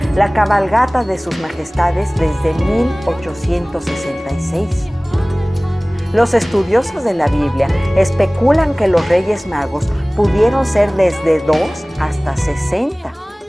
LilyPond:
<<
  \new Staff \with { instrumentName = "Clean electric guitar" } { \time 6/8 \key d \lydian \tempo 4. = 47 r2 a'8 b'8 | cis''4 r8 cis''4 r8 | r2 a'8 b'8 | cis''4 r8 a'4 r8 |
b'4 cis''8 d''4 b'8 | }
  \new Staff \with { instrumentName = "String section" } { \time 6/8 \key d \lydian << { <e e' cis''>2.~ | <e e' cis''>2. | <fis e' a' gis''>2.~ | <fis e' a' gis''>2. |
<e a>2. | } \\ { fis'2.~ | fis'2. | b'2. | cis''2. |
fis'2. | } >> }
  \new Staff \with { instrumentName = "Grand piano" } { \time 6/8 \key d \lydian <cis' d' e' eis' fis'>2. | <d cis' e' eis' fis'>2. | <fis e' a' b' gis''>2. | <fis e' a' cis'' gis''>2. |
<a d' e' fis'>2. | }
  \new Staff \with { instrumentName = "Fingered electric bass" } { \clef bass \time 6/8 \key d \lydian d,2 cis,8 cis,8 | d,2 e,8 eis,,8 | fis,,2 e,,8 eis,,8 | fis,,2 gis,,8 cis,8 |
d,2 cis,8 cis,8 | }
  \new DrumStaff \with { instrumentName = "Drums" } \drummode { \time 6/8 <hh bd>8 hh8 hh8 <hh sn>8 hh8 <hh bd>8 | <hh bd>8 hh8 <hh bd>8 <hh sn>8 hh8 <hh bd>8 | <hh bd>8 hh8 hh8 <hh sn>8 hh8 <hh bd>8 | <hh bd>8 hh8 <hh bd>8 <hh sn>8 hh8 <hh bd>8 |
<hh bd>8 hh8 hh8 <hh sn>8 hh8 <hh bd>8 | }
>>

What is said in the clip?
la cabalgata de sus majestades desde 1866. Los estudiosos de la Biblia especulan que los Reyes Magos pudieron ser desde 2 hasta 60,